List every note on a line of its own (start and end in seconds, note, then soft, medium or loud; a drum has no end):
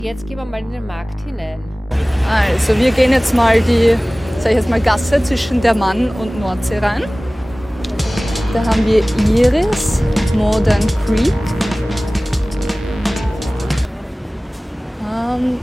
0.00 2.19 G#1 medium
0.00 2.17 G#3 medium
0.00 2.17 D#4 medium
0.00 2.17 A#4 medium
2.21 7.98 B1 medium
2.21 7.95 B3 medium
2.21 7.95 F#4 medium
2.21 7.95 C#5 medium
7.99 8.52 G#1 loud
7.99 13.74 G#3 medium
7.99 13.74 D#4 medium
7.99 13.74 A#4 medium
7.99 kick loud
7.99 closed hi-hat medium
7.99 crash loud
7.99 impact medium
8.17 snare medium
8.17 shaker soft
8.28 closed hi-hat soft
8.35 closed hi-hat medium
8.54 9.25 A#1 loud
8.64 shaker soft
8.72 snare loud
8.72 snare medium
8.72 closed hi-hat medium
9.00 snare soft
9.08 closed hi-hat medium
9.08 shaker soft
9.19 snare medium
9.19 shaker soft
9.26 9.79 F#1 medium
9.26 kick medium
9.26 closed hi-hat soft
9.37 closed hi-hat soft
9.44 kick loud
9.44 closed hi-hat medium
9.62 shaker soft
9.73 snare medium
9.73 closed hi-hat soft
9.76 10.33 D#1 loud
9.76 closed hi-hat soft
9.80 closed hi-hat medium
10.16 snare loud
10.16 snare medium
10.16 closed hi-hat medium
10.27 shaker medium
10.34 10.87 G#1 loud
10.34 kick medium
10.52 closed hi-hat medium
10.70 snare medium
10.70 closed hi-hat soft
10.81 closed hi-hat soft
10.81 shaker medium
10.88 11.41 G#1 loud
10.88 kick loud
10.88 closed hi-hat medium
11.07 shaker soft
11.17 snare medium
11.17 closed hi-hat soft
11.25 closed hi-hat medium
11.43 12.14 A#1 loud
11.48 shaker soft
11.61 snare loud
11.61 closed hi-hat medium
11.71 snare medium
11.90 snare soft
11.97 closed hi-hat medium
11.97 shaker soft
12.08 shaker soft
12.15 12.68 F#1 medium
12.15 kick medium
12.15 snare medium
12.15 closed hi-hat soft
12.26 closed hi-hat soft
12.33 kick loud
12.33 closed hi-hat medium
12.51 shaker soft
12.62 closed hi-hat soft
12.69 13.40 G#1 medium
12.69 snare medium
12.69 closed hi-hat medium
13.05 snare loud
13.05 closed hi-hat medium
13.16 snare medium
13.16 shaker medium
13.23 kick medium
13.41 13.76 B1 medium
13.41 closed hi-hat medium
13.60 closed hi-hat soft
13.70 snare medium
13.70 closed hi-hat soft
13.70 shaker medium
13.78 13.85 B1 loud
13.78 13.85 B3 medium
13.78 13.85 F#4 medium
13.78 13.85 C#5 medium
13.78 kick loud
13.78 closed hi-hat medium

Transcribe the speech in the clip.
jetzt gehen wir mal in den Markt hinein. Also wir gehen jetzt mal die, sag ich jetzt mal, Gasse zwischen der Mann und Nordsee rein. Da haben wir Iris, Modern Creek. Ähm,